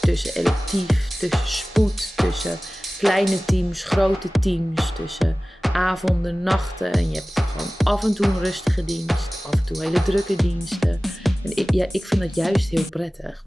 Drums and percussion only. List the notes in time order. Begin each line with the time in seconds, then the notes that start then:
0.02 kick, closed hi-hat, tambourine
0.14 closed hi-hat, tambourine
0.25 open hi-hat, ride, tambourine
0.36 closed hi-hat, tambourine
0.46 kick, clap, closed hi-hat, tambourine
0.56 closed hi-hat, tambourine
0.67 open hi-hat, ride, tambourine
0.79 closed hi-hat, tambourine
0.90 kick, closed hi-hat, tambourine
1.00 closed hi-hat, tambourine
1.11 open hi-hat, ride, tambourine
1.22 closed hi-hat, tambourine
1.33 kick, clap, closed hi-hat, tambourine
1.44 closed hi-hat, tambourine
1.54 open hi-hat, ride, tambourine
1.65 closed hi-hat, tambourine
1.76 kick, closed hi-hat, tambourine
1.87 closed hi-hat, tambourine
1.98 open hi-hat, ride, tambourine
2.08 closed hi-hat, tambourine
2.19 kick, clap, closed hi-hat, tambourine
2.30 closed hi-hat, tambourine
2.40 open hi-hat, ride, tambourine
2.51 closed hi-hat, tambourine
2.62 closed hi-hat, tambourine
2.73 closed hi-hat, tambourine
2.84 open hi-hat, ride, tambourine
2.95 closed hi-hat, tambourine
3.06 clap, closed hi-hat, tambourine
3.16 closed hi-hat, tambourine
3.27 open hi-hat, ride, tambourine
3.38 closed hi-hat, tambourine
3.49 kick
3.92 kick, clap
4.13 clap
4.35 kick
4.78 kick, clap
5.21 kick
5.65 kick, clap
6.08 kick
6.51 kick, clap
6.94 kick, tambourine
7.05 tambourine
7.15 tambourine
7.27 tambourine
7.37 kick, clap, tambourine
7.48 tambourine
7.59 clap, tambourine
7.70 tambourine
7.80 kick, tambourine
7.91 tambourine
8.02 tambourine
8.13 tambourine
8.23 kick, clap, tambourine
8.34 tambourine
8.45 tambourine
8.56 tambourine
8.67 kick, tambourine
8.77 tambourine
8.89 tambourine
8.99 tambourine
9.10 kick, clap, tambourine
9.21 tambourine
9.32 tambourine
9.42 tambourine
9.53 kick, tambourine
9.64 tambourine
9.75 tambourine
9.85 clap, tambourine
9.96 kick, clap, tambourine
10.07 tambourine
10.18 tambourine
10.28 tambourine
10.39 kick, snare, closed hi-hat
10.50 closed hi-hat
10.61 open hi-hat
10.72 snare, closed hi-hat
10.82 kick, closed hi-hat
10.93 closed hi-hat
11.04 snare, open hi-hat
11.15 closed hi-hat
11.26 kick, snare, closed hi-hat
11.36 closed hi-hat
11.47 open hi-hat
11.58 snare, closed hi-hat
11.69 kick, closed hi-hat
11.80 closed hi-hat
11.90 open hi-hat
12.01 closed hi-hat
12.12 kick, snare, closed hi-hat
12.23 closed hi-hat
12.34 open hi-hat
12.44 snare, closed hi-hat
12.55 kick, closed hi-hat
12.66 closed hi-hat
12.77 snare, open hi-hat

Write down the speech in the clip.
Tussen electief, tussen spoed, tussen kleine teams, grote teams, tussen avonden, nachten. En je hebt gewoon af en toe een rustige dienst, af en toe hele drukke diensten. En ja, ik vind dat juist heel prettig.